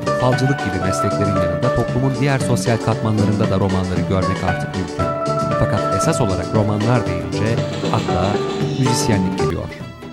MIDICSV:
0, 0, Header, 1, 5, 480
1, 0, Start_track
1, 0, Key_signature, 2, "major"
1, 0, Tempo, 516796
1, 314, Time_signature, 4, 2, 24, 8
1, 8826, End_track
2, 0, Start_track
2, 0, Title_t, "Steel pan"
2, 0, Program_c, 0, 114
2, 65, Note_on_c, 0, 74, 77
2, 300, Note_on_c, 0, 78, 92
2, 317, Note_off_c, 0, 74, 0
2, 347, Note_off_c, 0, 78, 0
2, 359, Note_on_c, 0, 78, 72
2, 422, Note_off_c, 0, 78, 0
2, 434, Note_on_c, 0, 78, 82
2, 478, Note_off_c, 0, 78, 0
2, 489, Note_on_c, 0, 78, 71
2, 554, Note_off_c, 0, 78, 0
2, 565, Note_on_c, 0, 78, 77
2, 626, Note_off_c, 0, 78, 0
2, 637, Note_on_c, 0, 78, 63
2, 714, Note_off_c, 0, 78, 0
2, 763, Note_on_c, 0, 76, 78
2, 827, Note_off_c, 0, 76, 0
2, 838, Note_on_c, 0, 76, 62
2, 907, Note_off_c, 0, 76, 0
2, 918, Note_on_c, 0, 76, 70
2, 961, Note_off_c, 0, 76, 0
2, 972, Note_on_c, 0, 76, 54
2, 1034, Note_off_c, 0, 76, 0
2, 1046, Note_on_c, 0, 76, 67
2, 1117, Note_off_c, 0, 76, 0
2, 1128, Note_on_c, 0, 76, 61
2, 1208, Note_off_c, 0, 76, 0
2, 1259, Note_on_c, 0, 74, 72
2, 1371, Note_off_c, 0, 74, 0
2, 1521, Note_on_c, 0, 74, 74
2, 1965, Note_off_c, 0, 74, 0
2, 3924, Note_on_c, 0, 73, 71
2, 4030, Note_off_c, 0, 73, 0
2, 4164, Note_on_c, 0, 78, 99
2, 4636, Note_on_c, 0, 76, 91
2, 4654, Note_off_c, 0, 78, 0
2, 4700, Note_off_c, 0, 76, 0
2, 4712, Note_on_c, 0, 76, 64
2, 4773, Note_off_c, 0, 76, 0
2, 4784, Note_on_c, 0, 76, 69
2, 4829, Note_off_c, 0, 76, 0
2, 4840, Note_on_c, 0, 76, 61
2, 4906, Note_off_c, 0, 76, 0
2, 4917, Note_on_c, 0, 76, 72
2, 4976, Note_off_c, 0, 76, 0
2, 4987, Note_on_c, 0, 76, 64
2, 5058, Note_off_c, 0, 76, 0
2, 5119, Note_on_c, 0, 74, 76
2, 5356, Note_on_c, 0, 76, 80
2, 5365, Note_off_c, 0, 74, 0
2, 5421, Note_off_c, 0, 76, 0
2, 5432, Note_on_c, 0, 76, 61
2, 5481, Note_off_c, 0, 76, 0
2, 5492, Note_on_c, 0, 76, 71
2, 5551, Note_off_c, 0, 76, 0
2, 5562, Note_on_c, 0, 76, 63
2, 5615, Note_off_c, 0, 76, 0
2, 5626, Note_on_c, 0, 76, 64
2, 5693, Note_off_c, 0, 76, 0
2, 5704, Note_on_c, 0, 76, 51
2, 5770, Note_off_c, 0, 76, 0
2, 7507, Note_on_c, 0, 66, 87
2, 7745, Note_on_c, 0, 67, 87
2, 7758, Note_off_c, 0, 66, 0
2, 8233, Note_on_c, 0, 69, 95
2, 8244, Note_off_c, 0, 67, 0
2, 8725, Note_on_c, 0, 67, 96
2, 8727, Note_off_c, 0, 69, 0
2, 8826, Note_off_c, 0, 67, 0
2, 8826, End_track
3, 0, Start_track
3, 0, Title_t, "Steel pan"
3, 0, Program_c, 1, 114
3, 57, Note_on_c, 1, 62, 63
3, 60, Note_on_c, 1, 67, 59
3, 70, Note_on_c, 1, 70, 74
3, 306, Note_off_c, 1, 62, 0
3, 307, Note_off_c, 1, 67, 0
3, 312, Note_off_c, 1, 70, 0
3, 545, Note_on_c, 1, 62, 71
3, 548, Note_on_c, 1, 66, 57
3, 556, Note_on_c, 1, 69, 76
3, 627, Note_off_c, 1, 62, 0
3, 628, Note_off_c, 1, 66, 0
3, 632, Note_off_c, 1, 69, 0
3, 675, Note_on_c, 1, 62, 61
3, 681, Note_on_c, 1, 66, 58
3, 694, Note_on_c, 1, 71, 71
3, 893, Note_off_c, 1, 62, 0
3, 896, Note_off_c, 1, 66, 0
3, 903, Note_off_c, 1, 71, 0
3, 1019, Note_on_c, 1, 62, 65
3, 1030, Note_on_c, 1, 66, 56
3, 1038, Note_on_c, 1, 71, 78
3, 1318, Note_off_c, 1, 62, 0
3, 1324, Note_off_c, 1, 66, 0
3, 1328, Note_off_c, 1, 71, 0
3, 1501, Note_on_c, 1, 62, 69
3, 1501, Note_on_c, 1, 66, 58
3, 1511, Note_on_c, 1, 69, 74
3, 1800, Note_off_c, 1, 62, 0
3, 1800, Note_off_c, 1, 66, 0
3, 1805, Note_off_c, 1, 69, 0
3, 1984, Note_on_c, 1, 62, 67
3, 1994, Note_on_c, 1, 66, 64
3, 2002, Note_on_c, 1, 69, 83
3, 2230, Note_off_c, 1, 62, 0
3, 2235, Note_off_c, 1, 66, 0
3, 2239, Note_off_c, 1, 69, 0
3, 2477, Note_on_c, 1, 61, 82
3, 2479, Note_on_c, 1, 66, 77
3, 2484, Note_on_c, 1, 69, 89
3, 2553, Note_off_c, 1, 61, 0
3, 2554, Note_off_c, 1, 66, 0
3, 2557, Note_off_c, 1, 69, 0
3, 2599, Note_on_c, 1, 61, 78
3, 2603, Note_on_c, 1, 66, 69
3, 2613, Note_on_c, 1, 69, 85
3, 2816, Note_off_c, 1, 61, 0
3, 2818, Note_off_c, 1, 66, 0
3, 2823, Note_off_c, 1, 69, 0
3, 2942, Note_on_c, 1, 61, 80
3, 2948, Note_on_c, 1, 66, 75
3, 2956, Note_on_c, 1, 71, 90
3, 3240, Note_off_c, 1, 61, 0
3, 3244, Note_off_c, 1, 66, 0
3, 3247, Note_off_c, 1, 71, 0
3, 3434, Note_on_c, 1, 61, 81
3, 3443, Note_on_c, 1, 66, 74
3, 3448, Note_on_c, 1, 69, 87
3, 3726, Note_off_c, 1, 61, 0
3, 3731, Note_off_c, 1, 66, 0
3, 3734, Note_off_c, 1, 69, 0
3, 3913, Note_on_c, 1, 61, 75
3, 3917, Note_on_c, 1, 66, 66
3, 3922, Note_on_c, 1, 71, 75
3, 4155, Note_off_c, 1, 61, 0
3, 4157, Note_off_c, 1, 66, 0
3, 4159, Note_off_c, 1, 71, 0
3, 4393, Note_on_c, 1, 62, 68
3, 4400, Note_on_c, 1, 66, 65
3, 4412, Note_on_c, 1, 69, 75
3, 4472, Note_off_c, 1, 62, 0
3, 4475, Note_off_c, 1, 66, 0
3, 4481, Note_off_c, 1, 69, 0
3, 4537, Note_on_c, 1, 62, 64
3, 4545, Note_on_c, 1, 66, 57
3, 4549, Note_on_c, 1, 69, 73
3, 4745, Note_off_c, 1, 62, 0
3, 4749, Note_off_c, 1, 66, 0
3, 4751, Note_off_c, 1, 69, 0
3, 4874, Note_on_c, 1, 62, 68
3, 4889, Note_on_c, 1, 66, 67
3, 4891, Note_on_c, 1, 69, 76
3, 5167, Note_off_c, 1, 62, 0
3, 5174, Note_off_c, 1, 66, 0
3, 5175, Note_off_c, 1, 69, 0
3, 5371, Note_on_c, 1, 62, 67
3, 5375, Note_on_c, 1, 66, 61
3, 5383, Note_on_c, 1, 69, 75
3, 5655, Note_off_c, 1, 62, 0
3, 5657, Note_off_c, 1, 66, 0
3, 5661, Note_off_c, 1, 69, 0
3, 5844, Note_on_c, 1, 62, 72
3, 5852, Note_on_c, 1, 66, 63
3, 5866, Note_on_c, 1, 69, 76
3, 6080, Note_off_c, 1, 62, 0
3, 6084, Note_off_c, 1, 66, 0
3, 6091, Note_off_c, 1, 69, 0
3, 6321, Note_on_c, 1, 62, 78
3, 6332, Note_on_c, 1, 67, 76
3, 6343, Note_on_c, 1, 71, 92
3, 6396, Note_off_c, 1, 62, 0
3, 6401, Note_off_c, 1, 67, 0
3, 6407, Note_off_c, 1, 71, 0
3, 6452, Note_on_c, 1, 62, 83
3, 6455, Note_on_c, 1, 67, 75
3, 6463, Note_on_c, 1, 74, 79
3, 6663, Note_off_c, 1, 62, 0
3, 6664, Note_off_c, 1, 67, 0
3, 6668, Note_off_c, 1, 74, 0
3, 6803, Note_on_c, 1, 62, 80
3, 6808, Note_on_c, 1, 67, 68
3, 6817, Note_on_c, 1, 71, 90
3, 7091, Note_off_c, 1, 62, 0
3, 7093, Note_off_c, 1, 67, 0
3, 7098, Note_off_c, 1, 71, 0
3, 7267, Note_on_c, 1, 62, 84
3, 7273, Note_on_c, 1, 67, 69
3, 7281, Note_on_c, 1, 71, 90
3, 7562, Note_off_c, 1, 62, 0
3, 7565, Note_off_c, 1, 67, 0
3, 7570, Note_off_c, 1, 71, 0
3, 7749, Note_on_c, 1, 62, 77
3, 7755, Note_on_c, 1, 67, 74
3, 7764, Note_on_c, 1, 73, 84
3, 7992, Note_off_c, 1, 62, 0
3, 7995, Note_off_c, 1, 67, 0
3, 8000, Note_off_c, 1, 73, 0
3, 8212, Note_on_c, 1, 59, 74
3, 8218, Note_on_c, 1, 62, 69
3, 8222, Note_on_c, 1, 67, 79
3, 8300, Note_off_c, 1, 59, 0
3, 8303, Note_off_c, 1, 62, 0
3, 8305, Note_off_c, 1, 67, 0
3, 8346, Note_on_c, 1, 59, 77
3, 8355, Note_on_c, 1, 62, 63
3, 8364, Note_on_c, 1, 67, 76
3, 8638, Note_off_c, 1, 59, 0
3, 8643, Note_off_c, 1, 62, 0
3, 8648, Note_off_c, 1, 67, 0
3, 8826, End_track
4, 0, Start_track
4, 0, Title_t, "Fingered electric bass"
4, 0, Program_c, 2, 33
4, 71, Note_on_c, 2, 37, 72
4, 288, Note_off_c, 2, 37, 0
4, 306, Note_on_c, 2, 38, 85
4, 503, Note_off_c, 2, 38, 0
4, 1040, Note_on_c, 2, 38, 82
4, 1142, Note_off_c, 2, 38, 0
4, 1160, Note_on_c, 2, 38, 86
4, 1640, Note_off_c, 2, 38, 0
4, 1751, Note_on_c, 2, 37, 94
4, 2141, Note_off_c, 2, 37, 0
4, 2235, Note_on_c, 2, 42, 83
4, 2430, Note_off_c, 2, 42, 0
4, 2965, Note_on_c, 2, 42, 77
4, 3065, Note_off_c, 2, 42, 0
4, 3089, Note_on_c, 2, 42, 80
4, 3566, Note_off_c, 2, 42, 0
4, 3677, Note_on_c, 2, 40, 97
4, 4065, Note_off_c, 2, 40, 0
4, 4164, Note_on_c, 2, 38, 87
4, 4355, Note_off_c, 2, 38, 0
4, 4895, Note_on_c, 2, 38, 78
4, 4991, Note_off_c, 2, 38, 0
4, 5014, Note_on_c, 2, 38, 86
4, 5489, Note_off_c, 2, 38, 0
4, 5602, Note_on_c, 2, 32, 92
4, 5988, Note_off_c, 2, 32, 0
4, 6083, Note_on_c, 2, 31, 91
4, 6274, Note_off_c, 2, 31, 0
4, 6806, Note_on_c, 2, 31, 77
4, 6906, Note_off_c, 2, 31, 0
4, 6938, Note_on_c, 2, 31, 88
4, 7217, Note_off_c, 2, 31, 0
4, 7278, Note_on_c, 2, 33, 82
4, 7493, Note_off_c, 2, 33, 0
4, 7514, Note_on_c, 2, 35, 78
4, 7731, Note_off_c, 2, 35, 0
4, 7763, Note_on_c, 2, 37, 76
4, 7975, Note_off_c, 2, 37, 0
4, 7995, Note_on_c, 2, 38, 105
4, 8383, Note_off_c, 2, 38, 0
4, 8471, Note_on_c, 2, 42, 114
4, 8666, Note_off_c, 2, 42, 0
4, 8723, Note_on_c, 2, 38, 101
4, 8826, Note_off_c, 2, 38, 0
4, 8826, End_track
5, 0, Start_track
5, 0, Title_t, "Drums"
5, 57, Note_on_c, 9, 42, 83
5, 150, Note_off_c, 9, 42, 0
5, 185, Note_on_c, 9, 37, 73
5, 185, Note_on_c, 9, 42, 58
5, 278, Note_off_c, 9, 37, 0
5, 278, Note_off_c, 9, 42, 0
5, 296, Note_on_c, 9, 42, 60
5, 302, Note_on_c, 9, 36, 105
5, 310, Note_on_c, 9, 56, 82
5, 389, Note_off_c, 9, 42, 0
5, 395, Note_off_c, 9, 36, 0
5, 403, Note_off_c, 9, 56, 0
5, 541, Note_on_c, 9, 37, 82
5, 541, Note_on_c, 9, 42, 79
5, 634, Note_off_c, 9, 37, 0
5, 634, Note_off_c, 9, 42, 0
5, 672, Note_on_c, 9, 42, 62
5, 765, Note_off_c, 9, 42, 0
5, 781, Note_on_c, 9, 42, 57
5, 785, Note_on_c, 9, 36, 75
5, 801, Note_on_c, 9, 56, 58
5, 874, Note_off_c, 9, 42, 0
5, 878, Note_off_c, 9, 36, 0
5, 894, Note_off_c, 9, 56, 0
5, 1024, Note_on_c, 9, 42, 76
5, 1117, Note_off_c, 9, 42, 0
5, 1154, Note_on_c, 9, 42, 58
5, 1247, Note_off_c, 9, 42, 0
5, 1262, Note_on_c, 9, 42, 58
5, 1267, Note_on_c, 9, 36, 106
5, 1277, Note_on_c, 9, 56, 71
5, 1355, Note_off_c, 9, 42, 0
5, 1359, Note_off_c, 9, 36, 0
5, 1370, Note_off_c, 9, 56, 0
5, 1510, Note_on_c, 9, 37, 80
5, 1510, Note_on_c, 9, 42, 77
5, 1603, Note_off_c, 9, 37, 0
5, 1603, Note_off_c, 9, 42, 0
5, 1636, Note_on_c, 9, 42, 51
5, 1729, Note_off_c, 9, 42, 0
5, 1744, Note_on_c, 9, 42, 56
5, 1748, Note_on_c, 9, 36, 76
5, 1760, Note_on_c, 9, 56, 64
5, 1837, Note_off_c, 9, 42, 0
5, 1841, Note_off_c, 9, 36, 0
5, 1853, Note_off_c, 9, 56, 0
5, 1988, Note_on_c, 9, 42, 82
5, 2081, Note_off_c, 9, 42, 0
5, 2121, Note_on_c, 9, 42, 60
5, 2214, Note_off_c, 9, 42, 0
5, 2230, Note_on_c, 9, 42, 56
5, 2231, Note_on_c, 9, 36, 95
5, 2246, Note_on_c, 9, 56, 77
5, 2322, Note_off_c, 9, 42, 0
5, 2324, Note_off_c, 9, 36, 0
5, 2339, Note_off_c, 9, 56, 0
5, 2471, Note_on_c, 9, 37, 81
5, 2471, Note_on_c, 9, 42, 80
5, 2564, Note_off_c, 9, 37, 0
5, 2564, Note_off_c, 9, 42, 0
5, 2602, Note_on_c, 9, 42, 61
5, 2695, Note_off_c, 9, 42, 0
5, 2708, Note_on_c, 9, 42, 55
5, 2712, Note_on_c, 9, 36, 75
5, 2733, Note_on_c, 9, 56, 55
5, 2801, Note_off_c, 9, 42, 0
5, 2805, Note_off_c, 9, 36, 0
5, 2826, Note_off_c, 9, 56, 0
5, 2949, Note_on_c, 9, 42, 72
5, 3042, Note_off_c, 9, 42, 0
5, 3083, Note_on_c, 9, 42, 55
5, 3176, Note_off_c, 9, 42, 0
5, 3190, Note_on_c, 9, 37, 74
5, 3190, Note_on_c, 9, 42, 60
5, 3194, Note_on_c, 9, 36, 110
5, 3208, Note_on_c, 9, 56, 71
5, 3283, Note_off_c, 9, 37, 0
5, 3283, Note_off_c, 9, 42, 0
5, 3287, Note_off_c, 9, 36, 0
5, 3301, Note_off_c, 9, 56, 0
5, 3428, Note_on_c, 9, 37, 76
5, 3428, Note_on_c, 9, 42, 79
5, 3521, Note_off_c, 9, 37, 0
5, 3521, Note_off_c, 9, 42, 0
5, 3561, Note_on_c, 9, 42, 53
5, 3654, Note_off_c, 9, 42, 0
5, 3675, Note_on_c, 9, 42, 58
5, 3677, Note_on_c, 9, 36, 79
5, 3683, Note_on_c, 9, 56, 62
5, 3768, Note_off_c, 9, 42, 0
5, 3769, Note_off_c, 9, 36, 0
5, 3776, Note_off_c, 9, 56, 0
5, 3917, Note_on_c, 9, 42, 76
5, 4010, Note_off_c, 9, 42, 0
5, 4044, Note_on_c, 9, 37, 74
5, 4044, Note_on_c, 9, 42, 59
5, 4137, Note_off_c, 9, 37, 0
5, 4137, Note_off_c, 9, 42, 0
5, 4157, Note_on_c, 9, 42, 54
5, 4159, Note_on_c, 9, 36, 100
5, 4160, Note_on_c, 9, 56, 80
5, 4250, Note_off_c, 9, 42, 0
5, 4252, Note_off_c, 9, 36, 0
5, 4253, Note_off_c, 9, 56, 0
5, 4398, Note_on_c, 9, 37, 85
5, 4398, Note_on_c, 9, 42, 79
5, 4491, Note_off_c, 9, 37, 0
5, 4491, Note_off_c, 9, 42, 0
5, 4527, Note_on_c, 9, 42, 66
5, 4620, Note_off_c, 9, 42, 0
5, 4634, Note_on_c, 9, 42, 60
5, 4639, Note_on_c, 9, 36, 80
5, 4645, Note_on_c, 9, 56, 64
5, 4727, Note_off_c, 9, 42, 0
5, 4732, Note_off_c, 9, 36, 0
5, 4738, Note_off_c, 9, 56, 0
5, 4880, Note_on_c, 9, 42, 80
5, 4973, Note_off_c, 9, 42, 0
5, 5004, Note_on_c, 9, 42, 67
5, 5097, Note_off_c, 9, 42, 0
5, 5118, Note_on_c, 9, 42, 62
5, 5121, Note_on_c, 9, 36, 107
5, 5127, Note_on_c, 9, 56, 74
5, 5211, Note_off_c, 9, 42, 0
5, 5213, Note_off_c, 9, 36, 0
5, 5220, Note_off_c, 9, 56, 0
5, 5359, Note_on_c, 9, 37, 78
5, 5359, Note_on_c, 9, 42, 79
5, 5452, Note_off_c, 9, 37, 0
5, 5452, Note_off_c, 9, 42, 0
5, 5494, Note_on_c, 9, 42, 60
5, 5587, Note_off_c, 9, 42, 0
5, 5601, Note_on_c, 9, 36, 75
5, 5603, Note_on_c, 9, 42, 62
5, 5607, Note_on_c, 9, 56, 64
5, 5694, Note_off_c, 9, 36, 0
5, 5696, Note_off_c, 9, 42, 0
5, 5700, Note_off_c, 9, 56, 0
5, 5844, Note_on_c, 9, 42, 82
5, 5937, Note_off_c, 9, 42, 0
5, 5967, Note_on_c, 9, 42, 59
5, 6060, Note_off_c, 9, 42, 0
5, 6080, Note_on_c, 9, 36, 94
5, 6081, Note_on_c, 9, 42, 52
5, 6087, Note_on_c, 9, 56, 74
5, 6173, Note_off_c, 9, 36, 0
5, 6174, Note_off_c, 9, 42, 0
5, 6180, Note_off_c, 9, 56, 0
5, 6319, Note_on_c, 9, 37, 89
5, 6319, Note_on_c, 9, 42, 73
5, 6412, Note_off_c, 9, 37, 0
5, 6412, Note_off_c, 9, 42, 0
5, 6449, Note_on_c, 9, 42, 60
5, 6542, Note_off_c, 9, 42, 0
5, 6560, Note_on_c, 9, 36, 77
5, 6562, Note_on_c, 9, 42, 55
5, 6565, Note_on_c, 9, 56, 67
5, 6653, Note_off_c, 9, 36, 0
5, 6655, Note_off_c, 9, 42, 0
5, 6658, Note_off_c, 9, 56, 0
5, 6799, Note_on_c, 9, 42, 72
5, 6892, Note_off_c, 9, 42, 0
5, 6925, Note_on_c, 9, 42, 57
5, 7018, Note_off_c, 9, 42, 0
5, 7033, Note_on_c, 9, 38, 56
5, 7036, Note_on_c, 9, 36, 106
5, 7044, Note_on_c, 9, 56, 82
5, 7126, Note_off_c, 9, 38, 0
5, 7128, Note_off_c, 9, 36, 0
5, 7137, Note_off_c, 9, 56, 0
5, 7164, Note_on_c, 9, 38, 60
5, 7257, Note_off_c, 9, 38, 0
5, 7275, Note_on_c, 9, 38, 67
5, 7368, Note_off_c, 9, 38, 0
5, 7403, Note_on_c, 9, 38, 57
5, 7496, Note_off_c, 9, 38, 0
5, 7510, Note_on_c, 9, 38, 80
5, 7513, Note_on_c, 9, 36, 79
5, 7522, Note_on_c, 9, 56, 67
5, 7603, Note_off_c, 9, 38, 0
5, 7606, Note_off_c, 9, 36, 0
5, 7615, Note_off_c, 9, 56, 0
5, 7641, Note_on_c, 9, 38, 75
5, 7734, Note_off_c, 9, 38, 0
5, 7746, Note_on_c, 9, 38, 93
5, 7839, Note_off_c, 9, 38, 0
5, 7873, Note_on_c, 9, 38, 82
5, 7966, Note_off_c, 9, 38, 0
5, 7991, Note_on_c, 9, 36, 106
5, 7992, Note_on_c, 9, 49, 106
5, 8084, Note_off_c, 9, 36, 0
5, 8085, Note_off_c, 9, 49, 0
5, 8225, Note_on_c, 9, 37, 90
5, 8225, Note_on_c, 9, 42, 92
5, 8317, Note_off_c, 9, 37, 0
5, 8317, Note_off_c, 9, 42, 0
5, 8355, Note_on_c, 9, 42, 68
5, 8448, Note_off_c, 9, 42, 0
5, 8469, Note_on_c, 9, 36, 85
5, 8470, Note_on_c, 9, 42, 69
5, 8562, Note_off_c, 9, 36, 0
5, 8563, Note_off_c, 9, 42, 0
5, 8709, Note_on_c, 9, 42, 89
5, 8802, Note_off_c, 9, 42, 0
5, 8826, End_track
0, 0, End_of_file